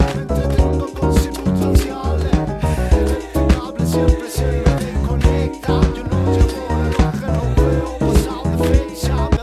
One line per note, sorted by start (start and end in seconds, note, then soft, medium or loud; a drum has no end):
0.00 0.11 C#3 loud
0.00 0.28 C#5 soft
0.00 0.28 F#5 medium
0.00 kick loud
0.00 snare loud
0.00 clap medium
0.00 muted conga soft
0.14 closed hi-hat medium
0.14 high conga medium
0.14 low conga medium
0.29 0.41 C#2 medium
0.29 0.44 B4 medium
0.29 0.43 E5 medium
0.29 open hi-hat medium
0.29 low conga medium
0.44 0.55 C#2 medium
0.44 0.72 G#4 medium
0.44 0.72 C#5 medium
0.44 closed hi-hat soft
0.58 0.81 D#2 loud
0.58 0.87 C#4 loud
0.58 0.87 D#4 medium
0.58 0.88 F#4 loud
0.58 0.88 A#4 loud
0.58 kick loud
0.58 closed hi-hat medium
0.73 closed hi-hat medium
0.73 muted conga soft
0.87 closed hi-hat medium
1.02 1.24 D#2 medium
1.02 1.41 C#4 loud
1.02 1.41 D#4 medium
1.02 1.41 F#4 medium
1.02 1.41 A#4 loud
1.02 closed hi-hat medium
1.02 high conga medium
1.17 kick loud
1.17 snare loud
1.17 clap medium
1.17 muted conga soft
1.31 closed hi-hat soft
1.31 muted conga soft
1.46 1.79 F#2 loud
1.46 closed hi-hat medium
1.46 high conga medium
1.46 low conga medium
1.60 2.38 C#4 medium
1.60 2.38 D#4 medium
1.60 2.38 F#4 medium
1.60 2.38 G#4 medium
1.60 closed hi-hat soft
1.75 kick loud
1.75 closed hi-hat medium
1.75 muted conga soft
1.89 closed hi-hat soft
1.89 muted conga soft
2.03 2.27 D#2 medium
2.03 closed hi-hat medium
2.03 high conga soft
2.18 closed hi-hat soft
2.33 2.44 D#3 loud
2.33 2.48 C#5 soft
2.33 2.48 F#5 medium
2.33 kick loud
2.33 snare loud
2.33 clap medium
2.33 muted conga soft
2.47 2.62 D#5 medium
2.47 2.62 G#5 medium
2.47 closed hi-hat medium
2.47 high conga medium
2.47 low conga medium
2.62 2.74 D#2 loud
2.62 2.77 D#5 medium
2.62 2.77 A#5 medium
2.62 open hi-hat medium
2.62 low conga medium
2.77 2.88 B1 medium
2.77 3.06 C#5 medium
2.77 3.05 F#5 medium
2.77 closed hi-hat soft
2.91 3.14 C#2 loud
2.91 3.21 D#4 loud
2.91 3.21 E4 medium
2.91 3.21 G#4 medium
2.91 3.21 B4 loud
2.91 kick loud
2.91 closed hi-hat medium
2.91 muted conga soft
3.06 closed hi-hat medium
3.06 muted conga soft
3.20 closed hi-hat medium
3.35 3.58 C#2 loud
3.35 3.74 D#4 loud
3.35 3.74 E4 medium
3.35 3.74 G#4 medium
3.35 3.74 C#5 medium
3.35 closed hi-hat medium
3.35 high conga medium
3.50 kick loud
3.50 snare loud
3.50 clap loud
3.50 muted conga soft
3.64 closed hi-hat medium
3.64 muted conga soft
3.79 4.12 E2 loud
3.79 closed hi-hat medium
3.79 high conga medium
3.79 low conga medium
3.93 4.71 D#4 medium
3.93 4.71 E4 medium
3.93 4.71 G#4 medium
3.93 4.71 B4 loud
3.93 closed hi-hat soft
4.08 kick loud
4.08 closed hi-hat medium
4.08 muted conga soft
4.23 closed hi-hat soft
4.37 4.59 C#2 medium
4.37 closed hi-hat medium
4.51 closed hi-hat medium
4.66 4.77 C#3 loud
4.66 kick loud
4.66 snare loud
4.66 clap loud
4.66 muted conga soft
4.81 closed hi-hat medium
4.81 muted conga soft
4.81 high conga medium
4.81 low conga medium
4.95 5.06 C#2 medium
4.95 open hi-hat medium
4.95 low conga medium
5.10 5.21 C#2 medium
5.10 closed hi-hat soft
5.24 5.47 D#2 loud
5.24 5.53 C#4 medium
5.24 5.54 D#4 medium
5.24 5.54 F#4 medium
5.24 5.54 A#4 loud
5.24 kick loud
5.24 closed hi-hat medium
5.24 muted conga soft
5.38 closed hi-hat medium
5.38 muted conga soft
5.53 closed hi-hat medium
5.68 5.90 D#2 loud
5.68 6.07 C#4 medium
5.68 6.07 D#4 medium
5.68 6.07 F#4 medium
5.68 6.07 A#4 loud
5.68 closed hi-hat soft
5.68 high conga medium
5.83 kick loud
5.83 snare loud
5.83 clap medium
5.83 muted conga soft
5.97 closed hi-hat soft
5.97 muted conga soft
6.12 6.45 F#2 loud
6.12 closed hi-hat medium
6.12 high conga medium
6.12 low conga medium
6.26 7.04 C#4 medium
6.26 7.04 D#4 medium
6.26 7.04 F#4 medium
6.26 7.04 A#4 loud
6.26 closed hi-hat soft
6.41 kick loud
6.41 closed hi-hat medium
6.41 muted conga soft
6.55 closed hi-hat soft
6.55 muted conga soft
6.69 6.92 D#2 medium
6.69 6.97 A#5 medium
6.69 closed hi-hat medium
6.84 closed hi-hat medium
6.99 7.10 D#3 loud
6.99 7.26 F#5 medium
6.99 kick loud
6.99 snare loud
6.99 clap medium
6.99 muted conga soft
7.14 closed hi-hat medium
7.14 muted conga soft
7.14 high conga medium
7.14 low conga medium
7.28 7.39 D#2 loud
7.28 7.56 E5 medium
7.28 open hi-hat medium
7.28 low conga medium
7.43 7.54 B1 medium
7.43 closed hi-hat soft
7.57 7.79 C#2 loud
7.57 7.86 D#4 medium
7.57 7.87 E4 medium
7.57 7.87 G#4 medium
7.57 7.87 B4 loud
7.57 kick loud
7.57 closed hi-hat medium
7.57 muted conga soft
7.72 closed hi-hat medium
7.72 muted conga soft
7.86 closed hi-hat medium
8.00 8.23 C#2 medium
8.00 8.40 D#4 medium
8.00 8.40 E4 medium
8.00 8.40 G#4 medium
8.00 8.40 A#4 medium
8.00 closed hi-hat medium
8.00 high conga medium
8.15 kick loud
8.15 snare loud
8.15 clap medium
8.15 muted conga soft
8.30 closed hi-hat soft
8.30 muted conga soft
8.44 8.78 E2 medium
8.44 closed hi-hat medium
8.44 high conga medium
8.44 low conga medium
8.59 9.37 D#4 medium
8.59 9.37 E4 medium
8.59 9.37 G#4 medium
8.59 9.04 B4 loud
8.59 closed hi-hat soft
8.74 kick loud
8.74 closed hi-hat medium
8.74 muted conga soft
8.89 closed hi-hat medium
8.89 muted conga soft
9.03 9.25 C#2 medium
9.03 closed hi-hat medium
9.17 9.32 E5 medium
9.17 9.32 A#5 medium
9.17 closed hi-hat medium
9.32 9.37 C#3 loud
9.32 9.37 D#5 soft
9.32 9.37 G#5 medium
9.32 kick loud
9.32 snare loud
9.32 clap medium